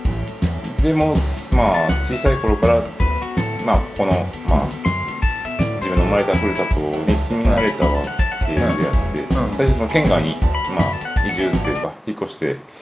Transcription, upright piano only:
X:1
M:4/4
L:1/8
Q:"Swing" 1/4=162
K:A
V:1 name="Upright piano"
z8 | z8 | z8 | z8 |
[cea] [cea] [cea] [ceg] [ceg] [cef] [cea] [cea] | [cea] [ceg] [ceg] [cea] [cea] [cea] [ceg] [cea] | [Beg] [Beg] [Bef] [Beg] [Beg] [Beg] [Bef] [Beg] | [dfa] [dfa] [df] [dfa] [dfa] [dfg] [dfa] [fa] |]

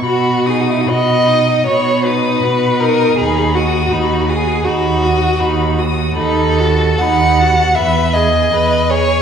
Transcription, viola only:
X:1
M:4/4
L:1/8
Q:1/4=79
K:B
V:1 name="Viola"
F D F D F D F D | D F D F D F D F | D F D F B G B G |]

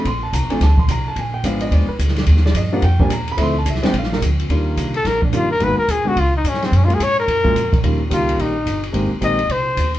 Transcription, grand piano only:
X:1
M:4/4
L:1/8
Q:"Swing" 1/4=216
K:Bbmix
V:1 name="Grand piano"
c' =a b _a =a c' b a | a g f e d _c z2 | z d e ^f g a b =b | c' =a =e g f B z2 |
[K:Eb] z8 | z8 | z8 | z8 |
z8 |]
V:2 name="Grand piano"
z3 [F,=A,CD] z4 | z2 [F,A,_CD]3 z3 | z3 [F,G,B,D] z [F,G,B,D] z2 | [F,=A,C=E] z2 [F,_A,CD] z4 |
[K:Eb] [E,G,B,DF]3 z3 [E,G,B,DF] z | [E,A,B,_C_G] z2 [D,A,C_DA] z4 | z [_G,A,B,_DF] z3 [G,A,B,DF] z2 | [E,G,B,_DF] z [E,G,B,DG]3 z3 |
[E,A,B,CG] z [E,A,B,CG] z4 z |]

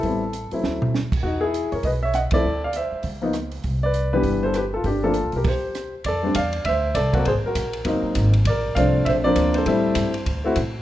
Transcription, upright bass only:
X:1
M:4/4
L:1/8
Q:"Swing" 1/4=200
K:C
V:1 name="Upright bass" clef=bass
A,,,3 z D,,3 z | E,,3 F,, B,,,3 z | D,,3 z _D,,4 | C,,4 G,,,4 |
G,,,2- (3G,,, _B,,, =B,,, z4 | [K:F] F,,2 E,,2 D,,2 C,,2 | _A,,, z B,,,2 _G,,, z A,,,2 | B,,,2 C,,2 B,,,2 D,,2 |
A,,2 G,,2 D,,2 A,,2 |]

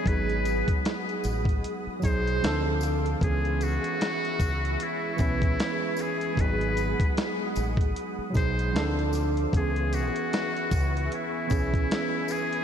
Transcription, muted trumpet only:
X:1
M:4/4
L:1/8
Q:"Swing 16ths" 1/4=76
K:C#m
V:1 name="Muted trumpet"
B2 z3 ^B2 z | G F3 E3 G | B2 z3 ^B2 z | G F3 E3 G |]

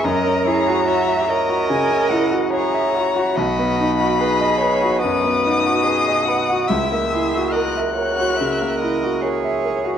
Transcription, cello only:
X:1
M:4/4
L:1/8
Q:1/4=72
K:F#mix
V:1 name="Cello"
A G F A3 G F | F2 G2 F2 G F | E G A F A2 G2 |]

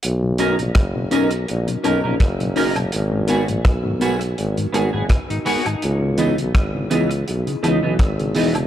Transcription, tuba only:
X:1
M:4/4
L:1/16
Q:"Swing 16ths" 1/4=83
K:B
V:1 name="Tuba" clef=bass
B,,,3 A,,, F,,,2 B,,,2 A,,, z B,,, A,,, F,,,2 F,,,2 | G,,,3 A,,, B,,,2 B,,,2 G,,, z G,,, F,,, z4 | C,,3 B,,, G,,,2 C,,2 B,,, z C,, B,,, G,,,2 E,,,2 |]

